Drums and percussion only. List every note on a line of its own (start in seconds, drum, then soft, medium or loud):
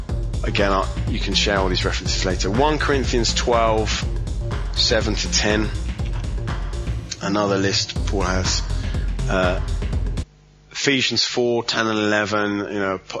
0.09 kick loud
0.09 cross-stick medium
0.09 closed hi-hat medium
0.09 tambourine medium
0.23 closed hi-hat soft
0.33 kick medium
0.33 open hi-hat loud
0.33 tambourine medium
0.47 cross-stick medium
0.47 snare soft
0.47 closed hi-hat soft
0.58 kick loud
0.58 snare loud
0.58 clap loud
0.58 closed hi-hat medium
0.58 tambourine medium
0.72 closed hi-hat soft
0.82 cross-stick medium
0.82 clap soft
0.82 open hi-hat loud
0.82 tambourine medium
0.97 snare medium
0.97 mid tom medium
1.07 kick loud
1.07 closed hi-hat medium
1.07 tambourine medium
1.21 cross-stick medium
1.21 snare soft
1.21 closed hi-hat soft
1.32 snare medium
1.32 open hi-hat loud
1.32 tambourine medium
1.57 kick loud
1.57 cross-stick medium
1.57 snare loud
1.57 clap loud
1.57 closed hi-hat medium
1.57 tambourine medium
1.70 closed hi-hat soft
1.70 mid tom medium
1.81 open hi-hat loud
1.81 tambourine medium
1.95 closed hi-hat soft
2.06 kick loud
2.06 closed hi-hat medium
2.06 tambourine medium
2.19 clap soft
2.19 closed hi-hat medium
2.30 kick medium
2.30 cross-stick medium
2.30 open hi-hat loud
2.30 tambourine medium
2.44 closed hi-hat soft
2.55 kick loud
2.55 snare loud
2.55 clap loud
2.55 closed hi-hat medium
2.55 tambourine medium
2.69 cross-stick medium
2.69 closed hi-hat soft
2.79 snare medium
2.79 open hi-hat medium
2.79 open hi-hat loud
2.93 snare medium
2.93 mid tom medium
3.04 kick loud
3.04 cross-stick medium
3.04 closed hi-hat medium
3.04 tambourine medium
3.18 snare soft
3.18 open hi-hat medium
3.18 mid tom medium
3.28 snare loud
3.28 snare medium
3.28 open hi-hat loud
3.28 tambourine medium
3.42 cross-stick medium
3.53 kick loud
3.53 clap loud
3.53 closed hi-hat medium
3.53 tambourine medium
3.67 closed hi-hat soft
3.67 mid tom medium
3.78 cross-stick medium
3.78 open hi-hat loud
3.78 tambourine medium
3.92 snare medium
3.92 closed hi-hat soft
4.02 kick loud
4.02 closed hi-hat medium
4.02 tambourine medium
4.16 cross-stick medium
4.16 closed hi-hat soft
4.16 closed hi-hat medium
4.27 kick medium
4.27 open hi-hat medium
4.27 tambourine medium
4.41 snare soft
4.41 closed hi-hat soft
4.51 kick loud
4.51 cross-stick medium
4.51 snare loud
4.51 clap loud
4.51 closed hi-hat medium
4.51 tambourine medium
4.65 closed hi-hat medium
4.76 clap soft
4.76 open hi-hat loud
4.76 tambourine medium
4.90 cross-stick medium
4.90 snare medium
4.90 mid tom medium
5.01 kick loud
5.01 closed hi-hat medium
5.01 tambourine medium
5.15 snare soft
5.15 closed hi-hat medium
5.25 cross-stick medium
5.25 snare medium
5.25 open hi-hat loud
5.25 tambourine medium
5.40 closed hi-hat soft
5.50 kick loud
5.50 clap loud
5.50 closed hi-hat medium
5.50 tambourine medium
5.64 cross-stick medium
5.64 closed hi-hat medium
5.64 mid tom medium
5.64 tambourine medium
5.75 open hi-hat loud
5.89 snare medium
5.89 closed hi-hat soft
5.98 kick loud
5.98 cross-stick medium
5.98 closed hi-hat medium
5.98 tambourine medium
6.13 clap soft
6.13 closed hi-hat medium
6.13 closed hi-hat soft
6.23 kick medium
6.23 snare medium
6.23 open hi-hat medium
6.23 tambourine medium
6.38 cross-stick medium
6.38 closed hi-hat soft
6.48 kick loud
6.48 snare loud
6.48 clap loud
6.48 closed hi-hat medium
6.48 tambourine medium
6.62 closed hi-hat medium
6.73 cross-stick medium
6.73 snare medium
6.73 open hi-hat medium
6.73 open hi-hat loud
6.87 snare medium
6.87 closed hi-hat soft
6.87 mid tom medium
7.96 kick loud
7.96 closed hi-hat medium
7.96 tambourine medium
7.96 crash loud
8.09 cross-stick medium
8.09 closed hi-hat soft
8.09 closed hi-hat medium
8.21 kick medium
8.21 open hi-hat loud
8.21 tambourine medium
8.34 snare medium
8.34 closed hi-hat soft
8.45 kick loud
8.45 cross-stick soft
8.45 snare loud
8.45 clap loud
8.45 closed hi-hat medium
8.45 tambourine medium
8.59 closed hi-hat medium
8.70 cross-stick medium
8.70 open hi-hat loud
8.70 mid tom loud
8.70 tambourine medium
8.83 snare medium
8.94 kick loud
8.94 cross-stick soft
8.94 closed hi-hat medium
8.94 tambourine medium
9.08 snare soft
9.08 closed hi-hat medium
9.18 cross-stick medium
9.18 snare medium
9.18 open hi-hat loud
9.18 tambourine medium
9.43 kick loud
9.43 snare loud
9.43 clap loud
9.43 closed hi-hat medium
9.43 tambourine medium
9.57 cross-stick soft
9.57 closed hi-hat medium
9.57 mid tom medium
9.68 open hi-hat loud
9.68 tambourine medium
9.82 kick medium
9.82 cross-stick medium
9.82 snare medium
9.92 kick loud
9.92 closed hi-hat medium
9.92 tambourine medium
10.06 cross-stick medium
10.06 closed hi-hat medium
10.06 mid tom medium
10.17 kick medium
10.17 snare medium
10.17 open hi-hat loud
10.17 tambourine medium